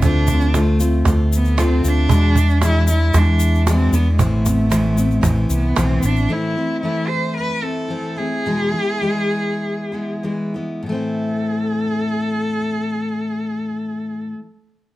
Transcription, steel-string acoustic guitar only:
0.03 0.29 D3 medium
0.03 0.29 A3 medium
0.03 0.29 C4 medium
0.03 0.29 F4 medium
0.30 0.53 A3 soft
0.30 0.54 C4 soft
0.30 0.54 F4 soft
0.54 0.80 D3 medium
0.54 0.80 A3 medium
0.54 0.79 C4 medium
0.54 0.78 F4 medium
0.79 1.05 A3 soft
0.79 1.05 C4 soft
0.79 1.06 F4 medium
1.05 1.56 D3 medium
1.05 1.57 A3 medium
1.05 1.57 C4 medium
1.05 1.57 F4 medium
1.57 1.84 D3 medium
1.57 1.83 A3 medium
1.57 1.83 C4 medium
1.57 1.82 F4 medium
1.83 2.09 A3 soft
1.83 2.09 C4 soft
1.83 2.09 F4 medium
2.08 2.36 E2 medium
2.08 2.36 B2 medium
2.08 2.36 E3 medium
2.08 2.36 G#3 medium
2.08 2.36 D4 medium
2.08 2.35 E4 medium
2.36 2.61 E3 soft
2.36 2.61 G#3 soft
2.36 2.61 D4 soft
2.36 2.61 E4 soft
2.61 2.88 E2 medium
2.61 2.88 B2 medium
2.61 2.89 E3 medium
2.61 2.88 G#3 medium
2.61 2.88 D4 medium
2.61 2.86 E4 medium
2.87 3.13 E3 soft
2.87 3.13 G#3 soft
2.87 3.15 D4 soft
2.87 3.14 E4 soft
3.14 3.68 E3 medium
3.14 3.67 G#3 medium
3.14 3.68 D4 medium
3.14 3.69 E4 medium
3.68 3.94 E2 medium
3.68 3.94 B2 medium
3.68 3.94 E3 medium
3.68 3.93 G#3 medium
3.68 3.92 D4 medium
3.68 3.92 E4 medium
3.93 4.18 E3 soft
3.93 4.19 G#3 soft
3.93 4.19 D4 soft
3.93 4.19 E4 medium
4.18 4.45 A2 medium
4.18 4.45 E3 medium
4.18 4.45 B3 medium
4.18 4.46 C4 medium
4.18 4.44 E4 medium
4.45 4.70 B3 soft
4.45 4.69 C4 soft
4.45 4.70 E4 soft
4.69 4.97 A2 medium
4.69 4.97 E3 medium
4.69 4.97 B3 medium
4.69 4.97 C4 medium
4.69 4.95 E4 medium
4.96 5.22 B3 medium
4.96 5.21 C4 soft
4.96 5.22 E4 soft
5.21 5.75 E3 medium
5.21 5.76 B3 medium
5.21 5.76 C4 medium
5.21 5.76 E4 medium
5.76 6.02 A2 medium
5.76 6.03 E3 medium
5.76 6.03 B3 medium
5.76 6.03 C4 medium
5.76 6.03 E4 medium
6.04 6.30 B3 soft
6.04 6.29 C4 soft
6.04 6.29 E4 medium
6.29 6.55 A2 medium
6.29 6.55 E3 medium
6.29 6.56 A3 medium
6.29 6.56 C4 medium
6.29 6.55 E4 medium
6.56 6.83 A3 soft
6.56 6.82 C4 soft
6.56 6.82 E4 soft
6.83 7.88 E3 soft
6.83 7.63 A3 soft
6.83 7.62 C4 medium
6.83 7.62 E4 medium
7.62 7.89 A3 soft
7.62 7.89 C4 soft
7.62 7.89 E4 soft
7.88 8.16 E3 medium
7.88 8.17 A3 medium
7.88 8.17 C4 medium
7.88 8.15 E4 medium
8.16 8.45 A3 soft
8.16 8.46 C4 soft
8.16 8.45 E4 soft
8.46 8.74 E2 medium
8.46 8.74 B2 medium
8.46 8.72 E3 medium
8.46 8.72 G#3 medium
8.46 8.71 B3 medium
8.46 8.71 E4 medium
8.72 9.00 E3 soft
8.72 9.01 G#3 soft
8.72 9.01 B3 soft
8.72 9.01 E4 soft
9.01 9.91 E3 medium
9.01 9.91 G#3 medium
9.01 9.92 B3 medium
9.01 9.91 E4 medium
9.92 10.22 E3 soft
9.92 10.23 G#3 soft
9.92 10.23 B3 soft
9.92 10.23 E4 soft
10.23 10.55 E3 medium
10.23 10.55 G#3 medium
10.23 10.55 B3 soft
10.23 10.53 E4 medium
10.54 10.85 E3 soft
10.54 10.87 G#3 soft
10.54 10.87 B3 soft
10.54 10.87 E4 soft
10.83 14.33 A2 medium
10.83 14.36 E3 medium
10.89 14.39 A3 medium
10.89 14.42 C4 medium
10.95 14.45 E4 medium

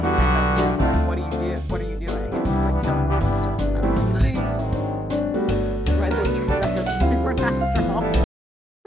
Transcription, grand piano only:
0.03 0.16 E3 medium
0.03 0.16 G3 medium
0.03 0.16 B3 medium
0.03 0.16 D4 medium
0.03 0.17 F#4 medium
0.79 0.92 F3 medium
0.79 0.92 A3 medium
0.79 0.92 C4 medium
0.79 0.92 D4 medium
0.79 0.92 E4 medium
2.32 2.44 G3 medium
2.32 2.44 B3 medium
2.32 2.44 C4 medium
2.32 2.44 D4 medium
2.32 2.44 E4 medium
3.83 3.95 G3 medium
3.83 3.95 A3 medium
3.83 3.95 B3 medium
3.83 3.95 C4 medium
3.83 3.95 E4 medium
5.34 5.46 G3 medium
5.34 5.46 A3 medium
5.34 5.47 B3 medium
5.34 5.47 D4 medium
5.34 5.47 F#4 medium
5.48 6.22 A3 soft
5.48 6.23 B3 soft
5.48 6.23 F#4 medium
6.11 6.24 A#4 medium
6.24 6.45 A3 soft
6.24 6.46 B3 soft
6.24 6.46 F#4 soft
6.24 6.48 B4 medium
6.50 6.62 D5 medium
6.64 6.86 E5 medium
6.86 6.99 F#5 loud
6.99 7.58 F3 soft
6.99 7.59 G3 soft
6.99 7.59 C4 soft
6.99 7.59 E4 medium
6.99 7.24 F5 medium
7.24 7.37 A4 medium
7.39 7.62 C5 medium
7.61 8.09 F5 medium
7.75 8.24 E3 medium
7.75 8.24 F3 soft
7.75 8.24 A3 soft
7.75 8.24 B3 soft

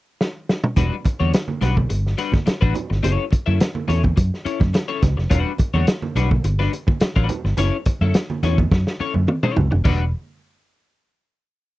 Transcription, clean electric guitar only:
0.77 0.94 G3 medium
0.77 0.95 D4 medium
0.77 0.95 F#4 loud
0.77 0.95 B4 loud
1.05 muted clean electric guitar stroke soft
1.20 1.32 G3 medium
1.20 1.33 D4 medium
1.20 1.33 F#4 medium
1.20 1.32 C#5 medium
1.33 muted clean electric guitar stroke soft
1.61 1.76 G3 medium
1.61 1.76 D4 medium
1.61 1.76 F#4 medium
1.61 1.76 B4 medium
1.77 muted clean electric guitar stroke soft
1.90 muted clean electric guitar stroke soft
2.18 2.32 G3 medium
2.18 2.32 D4 soft
2.18 2.33 F#4 soft
2.18 2.32 B4 medium
2.34 muted clean electric guitar stroke medium
2.46 muted clean electric guitar stroke medium
2.61 2.74 G3 medium
2.61 2.74 D4 medium
2.61 2.74 F#4 medium
2.61 2.74 B4 medium
2.75 muted clean electric guitar stroke soft
2.90 muted clean electric guitar stroke soft
3.03 3.24 C#4 medium
3.03 3.24 E4 medium
3.03 3.24 A4 medium
3.03 3.24 C#5 loud
3.32 muted clean electric guitar stroke soft
3.46 3.59 C#4 medium
3.46 3.59 E4 medium
3.46 3.59 A4 medium
3.46 3.59 E5 medium
3.60 muted clean electric guitar stroke soft
3.88 4.03 C#4 medium
3.88 4.03 E4 medium
3.88 4.03 A4 medium
3.88 4.02 C#5 medium
4.04 muted clean electric guitar stroke medium
4.16 muted clean electric guitar stroke soft
4.45 4.60 C#4 soft
4.45 4.60 E4 medium
4.45 4.59 A4 medium
4.45 4.59 C#5 medium
4.60 muted clean electric guitar stroke medium
4.74 muted clean electric guitar stroke soft
4.88 5.01 C#4 medium
4.88 5.02 E4 medium
4.88 5.02 A4 medium
4.88 5.02 C#5 medium
5.03 muted clean electric guitar stroke soft
5.17 muted clean electric guitar stroke medium
5.30 5.51 G3 medium
5.30 5.51 D4 medium
5.30 5.51 F#4 medium
5.30 5.52 B4 medium
5.60 muted clean electric guitar stroke soft
5.74 5.86 G3 medium
5.74 5.86 D4 medium
5.74 5.86 F#4 medium
5.74 5.87 C#5 medium
5.87 muted clean electric guitar stroke soft
6.16 6.30 G3 medium
6.16 6.30 D4 medium
6.16 6.30 F#4 medium
6.16 6.29 B4 medium
6.30 muted clean electric guitar stroke soft
6.44 muted clean electric guitar stroke soft
6.59 6.72 G3 medium
6.59 6.72 D4 medium
6.59 6.72 F#4 medium
6.59 6.73 B4 medium
6.73 muted clean electric guitar stroke soft
6.88 muted clean electric guitar stroke soft
7.01 muted clean electric guitar stroke soft
7.16 7.28 G3 medium
7.16 7.28 D4 medium
7.16 7.28 F#4 medium
7.16 7.29 B4 medium
7.29 muted clean electric guitar stroke soft
7.45 muted clean electric guitar stroke soft
7.58 7.76 C#4 medium
7.58 7.76 E4 medium
7.58 7.76 A4 medium
7.58 7.76 C#5 loud
7.86 muted clean electric guitar stroke soft
8.01 8.14 C#4 medium
8.01 8.14 E4 medium
8.01 8.14 A4 medium
8.01 8.14 E5 medium
8.15 muted clean electric guitar stroke soft
8.43 8.57 C#4 medium
8.43 8.58 E4 medium
8.43 8.58 A4 medium
8.43 8.58 C#5 medium
8.59 muted clean electric guitar stroke soft
8.72 muted clean electric guitar stroke soft
9.00 9.14 C#4 medium
9.00 9.14 E4 medium
9.00 9.14 A4 medium
9.00 9.14 C#5 medium
9.15 muted clean electric guitar stroke soft
9.28 muted clean electric guitar stroke soft
9.43 9.55 C#4 medium
9.43 9.55 E4 medium
9.43 9.55 A4 medium
9.43 9.56 C#5 medium
9.56 muted clean electric guitar stroke soft
9.71 muted clean electric guitar stroke soft
9.84 10.03 G3 medium
9.84 10.03 D4 medium
9.84 10.03 F#4 loud
9.84 10.03 B4 medium

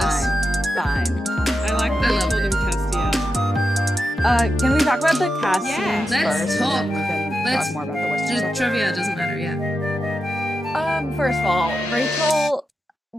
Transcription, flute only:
0.01 0.18 D#6 medium
0.22 0.61 G6 medium
0.64 0.80 G#6 medium
0.85 1.01 G6 medium
1.26 1.65 F6 medium
1.68 1.84 D#6 medium
1.89 2.28 C6 medium
2.30 2.47 G6 medium
2.51 2.68 F6 medium
2.93 3.09 D#6 medium
3.14 3.30 D6 medium
3.34 3.51 D#6 medium
3.55 3.95 G6 medium
3.97 4.13 A6 medium
4.18 4.34 G6 loud
4.60 4.99 F6 medium
5.01 5.18 D#6 medium
5.22 5.61 D6 medium
5.64 5.80 G5 medium
5.85 6.01 F5 medium
6.26 6.43 D#5 medium
6.47 6.63 D5 medium
6.68 6.84 D#5 medium
6.89 7.28 G5 medium
7.30 7.47 G#5 medium
7.51 7.68 G5 medium
7.93 8.32 F5 medium
8.35 8.51 D#5 medium
8.55 8.95 C5 medium
8.97 9.13 G5 medium
9.18 9.34 F5 medium
9.60 9.76 D#5 medium
9.81 9.97 D5 medium
10.01 10.18 D#5 medium
10.22 10.61 G5 medium
10.64 10.80 A5 medium
10.85 11.01 G5 medium
11.26 11.65 F5 medium
11.68 11.84 D#5 medium
11.89 12.28 D5 medium
12.31 12.47 G5 medium

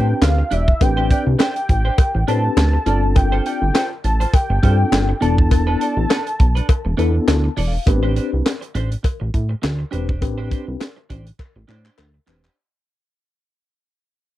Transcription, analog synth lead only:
0.00 0.22 G5 loud
0.23 0.54 F5 loud
0.53 0.84 E5 loud
0.82 1.11 G5 loud
1.11 1.24 G5 loud
1.40 2.24 G5 loud
2.28 3.18 A5 loud
3.16 3.45 G5 loud
3.46 3.73 G5 loud
3.75 3.88 G5 loud
4.05 4.36 A5 loud
4.34 5.22 G5 loud
5.22 7.24 A5 loud

